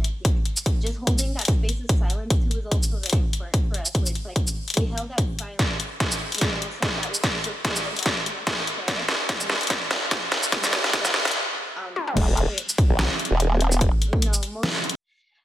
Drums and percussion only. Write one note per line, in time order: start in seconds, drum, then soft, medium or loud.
0.04 closed hi-hat medium
0.25 kick loud
0.25 closed hi-hat medium
0.45 closed hi-hat medium
0.57 shaker medium
0.66 kick loud
0.66 closed hi-hat medium
0.87 closed hi-hat medium
1.07 kick loud
1.07 closed hi-hat medium
1.18 shaker medium
1.39 closed hi-hat medium
1.41 closed hi-hat medium
1.45 kick loud
1.45 closed hi-hat medium
1.48 closed hi-hat medium
1.69 closed hi-hat medium
1.89 kick loud
1.89 closed hi-hat medium
2.10 closed hi-hat medium
2.30 kick loud
2.30 closed hi-hat medium
2.51 closed hi-hat medium
2.72 kick loud
2.72 closed hi-hat medium
2.83 shaker medium
3.03 closed hi-hat medium
3.06 closed hi-hat medium
3.10 kick medium
3.10 closed hi-hat medium
3.13 closed hi-hat medium
3.33 closed hi-hat medium
3.54 kick loud
3.54 closed hi-hat medium
3.74 closed hi-hat medium
3.86 shaker medium
3.95 kick loud
3.95 closed hi-hat medium
4.06 shaker medium
4.15 closed hi-hat medium
4.36 kick loud
4.36 closed hi-hat medium
4.47 shaker medium
4.68 closed hi-hat soft
4.70 closed hi-hat medium
4.74 kick medium
4.74 closed hi-hat medium
4.77 closed hi-hat medium
4.98 closed hi-hat medium
5.18 kick loud
5.18 closed hi-hat medium
5.39 closed hi-hat medium
5.59 kick loud
5.59 snare soft
5.59 closed hi-hat medium
5.80 closed hi-hat medium
6.00 kick loud
6.00 snare medium
6.00 closed hi-hat medium
6.12 shaker medium
6.32 closed hi-hat soft
6.35 closed hi-hat medium
6.38 snare medium
6.38 closed hi-hat medium
6.41 kick loud
6.41 closed hi-hat medium
6.62 closed hi-hat soft
6.82 kick loud
6.82 snare medium
6.82 closed hi-hat medium
7.03 closed hi-hat medium
7.14 shaker medium
7.24 kick loud
7.24 snare medium
7.24 closed hi-hat medium
7.44 closed hi-hat soft
7.65 kick loud
7.65 snare medium
7.65 closed hi-hat medium
7.76 shaker medium
7.96 closed hi-hat soft
7.99 closed hi-hat medium
8.03 kick loud
8.03 snare medium
8.03 closed hi-hat medium
8.26 closed hi-hat medium
8.47 kick loud
8.47 snare medium
8.47 closed hi-hat medium
8.67 closed hi-hat medium
8.88 kick loud
8.88 snare medium
8.88 closed hi-hat medium
9.09 snare medium
9.09 closed hi-hat medium
9.29 kick loud
9.29 snare medium
9.29 closed hi-hat medium
9.40 shaker medium
9.50 snare medium
9.61 closed hi-hat soft
9.63 closed hi-hat medium
9.67 kick loud
9.67 snare medium
9.67 closed hi-hat medium
9.70 closed hi-hat medium
9.91 snare medium
9.91 closed hi-hat medium
10.11 kick loud
10.11 snare medium
10.11 closed hi-hat medium
10.32 snare medium
10.32 closed hi-hat medium
10.43 shaker medium
10.52 kick loud
10.52 snare medium
10.52 closed hi-hat medium
10.64 snare medium
10.64 shaker medium
10.73 snare loud
10.73 closed hi-hat medium
10.84 snare medium
10.84 closed hi-hat soft
10.93 kick loud
10.93 snare loud
10.93 closed hi-hat medium
11.05 snare medium
11.05 shaker medium
11.14 snare loud
11.25 snare medium
11.25 closed hi-hat soft
11.28 closed hi-hat medium
11.31 closed hi-hat medium
11.96 high tom medium
12.07 mid tom medium
12.17 kick loud
12.17 closed hi-hat medium
12.17 crash loud
12.37 closed hi-hat medium
12.58 closed hi-hat medium
12.69 shaker medium
12.78 kick loud
12.78 closed hi-hat medium
12.99 snare loud
12.99 closed hi-hat medium
13.19 closed hi-hat medium
13.25 closed hi-hat medium
13.40 closed hi-hat medium
13.61 closed hi-hat medium
13.72 shaker medium
13.81 kick loud
13.81 closed hi-hat medium
14.02 closed hi-hat medium
14.13 kick medium
14.22 closed hi-hat medium
14.34 shaker medium
14.43 closed hi-hat medium
14.63 snare loud
14.63 closed hi-hat medium
14.84 closed hi-hat medium
14.89 closed hi-hat medium